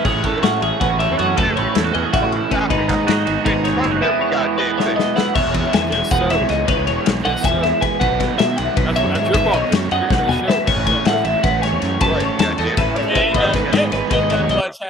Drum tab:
CC |x------|-------|-------|-------|
RD |-xxxxxx|xxxxxxx|xxxxxxx|-------|
SD |--o-o--|--o-o--|-oo--o-|----ooo|
T2 |-------|-------|-------|-------|
BD |oo--o--|o---o-o|oo--o--|-------|

CC |x------|-------|-------|-------|
RD |-xxxxxx|xxxxxxx|xxxxxxx|xxxx---|
SD |--oo-oo|--o-oo-|-oo----|--o-o-o|
T2 |-------|-------|-------|-----o-|
BD |oo--o--|o---o-o|oo--o--|o---o--|

CC |x------|-------|-------|
RD |xxxxxxx|xxxxxxx|xxxxxxx|
SD |--o-ooo|--ooo--|-ooooo-|
T2 |-------|-------|-------|
BD |oo--o--|o---o-o|oo--o--|